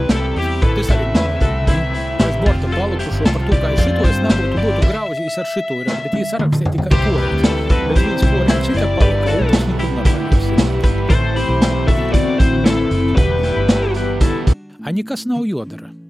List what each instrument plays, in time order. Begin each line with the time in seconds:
Already playing: lead electric guitar B4
0.09 fingered electric bass C2, overdriven electric guitar C3 E3 G3 C4 E4, clean electric guitar E4 G4, lead electric guitar A4, snare, closed hi-hat
0.36 fingered electric bass E2, overdriven electric guitar G3 C4 E4, clean electric guitar E4 G4, lead electric guitar G4, open hi-hat
0.61 fingered electric bass A1, overdriven electric guitar A2 E3 A3 C4 E4, clean electric guitar E4 B4, lead electric guitar A4, kick, closed hi-hat
0.88 fingered electric bass A1, overdriven electric guitar A3 C4 E4, clean electric guitar F#4 A4, lead electric guitar E5, kick, snare, closed hi-hat
1.14 fingered electric bass E2, overdriven electric guitar A2 E3 A3 C4 E4, clean electric guitar E4 B4, snare, closed hi-hat
1.40 fingered electric bass C2, overdriven electric guitar A3 C4 E4, clean electric guitar F#4 A4, kick, closed hi-hat
1.67 overdriven electric guitar E3 A3 C4 E4, clean electric guitar C4 E4, kick, closed hi-hat
1.93 overdriven electric guitar A3 C4 E4, closed hi-hat
2.19 fingered electric bass A1, overdriven electric guitar A2 E3 A3 C4 E4, clean electric guitar E4 G4, snare, closed hi-hat
2.46 fingered electric bass F1, overdriven electric guitar G3 C4 F4, clean electric guitar C4 F4, kick, open hi-hat
2.72 overdriven electric guitar F3 G3 C4 F4, clean electric guitar F4 A4, closed hi-hat
2.99 overdriven electric guitar G3 C4 F4, clean electric guitar E4 G4, closed hi-hat
3.11 fingered electric bass G1
3.24 fingered electric bass C2, overdriven electric guitar F3 G3 C4 F4, clean electric guitar F4 A4, snare, closed hi-hat
3.51 fingered electric bass C2, overdriven electric guitar G3 C4 F4, clean electric guitar E4 G4, lead electric guitar D5, kick, closed hi-hat
3.77 fingered electric bass F2, overdriven electric guitar F3 G3 C4 F4, clean electric guitar C4 F4, kick, closed hi-hat
4.03 fingered electric bass G2, overdriven electric guitar G3 C4 F4, lead electric guitar C5, kick, closed hi-hat
4.29 fingered electric bass G1, overdriven electric guitar F3 G3 C4 F4, clean electric guitar C4 G4, snare, closed hi-hat
4.56 fingered electric bass G1, overdriven electric guitar G3 C4 F4, clean electric guitar E4 G4, lead electric guitar D5, open hi-hat
4.82 lead electric guitar E5, kick, crash
5.87 snare
6.13 high tom
6.39 mid tom
6.52 mid tom
6.66 floor tom
6.78 floor tom
6.91 fingered electric bass C2, overdriven electric guitar C3 E3 G3 C4 E4, string machine E3 G3 C4 G4, lead electric guitar G4, clean electric guitar G4 C5, kick, crash
7.16 overdriven electric guitar G3 C4 E4, clean electric guitar G4 B4, closed hi-hat
7.31 fingered electric bass D2
7.43 overdriven electric guitar E3 G3 C4 E4, lead electric guitar A4, snare, closed hi-hat
7.69 overdriven electric guitar G3 C4 E4, clean electric guitar F#4 A4, lead electric guitar B4, kick, closed hi-hat
7.95 overdriven electric guitar C3 E3 G3 C4 E4, clean electric guitar E4 G4, lead electric guitar C5, kick, closed hi-hat
8.22 fingered electric bass C2, overdriven electric guitar G3 C4 E4, kick, closed hi-hat
8.48 overdriven electric guitar E3 G3 C4 E4, clean electric guitar C4 E4, snare, closed hi-hat
8.74 fingered electric bass F#1, overdriven electric guitar G3 C4 E4, lead electric guitar D5, closed hi-hat
9.00 fingered electric bass G1, overdriven electric guitar G2 D3 E3 G3 B3 E4, string machine D3 G3 B3 E4, clean electric guitar G4 B4, kick, closed hi-hat
9.26 overdriven electric guitar E3 G3 B3 E4, clean electric guitar F#4 A4, closed hi-hat
9.40 fingered electric bass B1
9.52 overdriven electric guitar E3 G3 B3 E4, snare, closed hi-hat
9.78 overdriven electric guitar E3 G3 B3 E4, clean electric guitar E4 G4, closed hi-hat
10.05 overdriven electric guitar G2 D3 E3 G3 B3 E4, clean electric guitar E4 G4, kick, closed hi-hat
10.32 fingered electric bass G1, overdriven electric guitar E3 G3 B3 E4, kick, closed hi-hat
10.57 fingered electric bass B1, overdriven electric guitar E3 G3 B3 E4, snare, closed hi-hat
10.83 fingered electric bass G1, overdriven electric guitar E3 G3 B3 E4, clean electric guitar G4 B4, kick, closed hi-hat
11.09 fingered electric bass A1, overdriven electric guitar A2 E3 A3 C4 E4, string machine E3 A3 C4, clean electric guitar A4 C5, lead electric guitar C5, kick, closed hi-hat
11.36 overdriven electric guitar A3 C4 E4, clean electric guitar G4 B5, closed hi-hat
11.49 fingered electric bass B1
11.61 overdriven electric guitar E3 A3 C4 E4, snare, closed hi-hat
11.87 overdriven electric guitar A3 C4 E4, clean electric guitar F#4 A4, lead electric guitar E5, kick, closed hi-hat
12.13 overdriven electric guitar A2 E3 A3 C4 E4, clean electric guitar C4 F#4, lead electric guitar D5, kick, closed hi-hat
12.38 fingered electric bass A1, overdriven electric guitar A3 C4 E4, lead electric guitar C5, kick, closed hi-hat
12.65 overdriven electric guitar E3 A3 C4 E4, clean electric guitar C4 E4, lead electric guitar A4, snare, closed hi-hat
12.91 fingered electric bass F#1, overdriven electric guitar A3 C4 E4, closed hi-hat
13.16 fingered electric bass E1, overdriven electric guitar E2 B2 E3 G3 B3 E4, string machine E3 G3 B3 G4, clean electric guitar G4 B4, lead electric guitar B4, kick, closed hi-hat
13.43 overdriven electric guitar E3 G3 B3 E4, clean electric guitar E4 G4, snare, closed hi-hat
13.56 fingered electric bass G1
13.68 overdriven electric guitar E3 G3 B3 E4, snare, closed hi-hat
13.94 overdriven electric guitar E3 G3 B3 E4, clean electric guitar G4 B4, closed hi-hat
14.20 overdriven electric guitar E2 B2 E3 G3 B3 E4, clean electric guitar E4 A4, kick, closed hi-hat
14.47 fingered electric bass E1, overdriven electric guitar E3 G3 B3 E4, kick, closed hi-hat